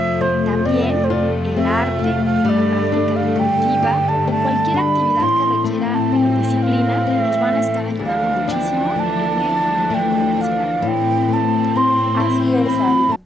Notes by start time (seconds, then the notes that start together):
Already playing: F2 C3 F3 A3 E5
0.21 A3 C5
0.65 C4 D5
0.83 E5
0.90 D5
1.04 C5
1.10 F4 D5
1.57 C4 E5
1.99 A3
2.04 F5
2.26 F5
2.45 G2 D3 G3
2.49 D5
2.92 D4
3.16 F5
3.36 A3 G5
3.82 G4
4.09 A5
4.27 A3 A5
4.74 D4
4.78 B5
5.20 A2 E3 C4 C6
5.64 A3
5.94 A5
6.12 C4
6.16 G5
6.63 F5
7.07 C4 E5
7.52 A3
7.99 D2 F3 D4
8.06 F5
8.48 D4 G5
8.96 A3 A5
9.90 A3
9.94 G5
10.37 D4
10.41 F5
10.82 A2 C4
10.88 G5
11.29 A3
11.33 A5
11.76 C4 C6
12.20 E4
12.66 C4 B5
13.09 A3 A5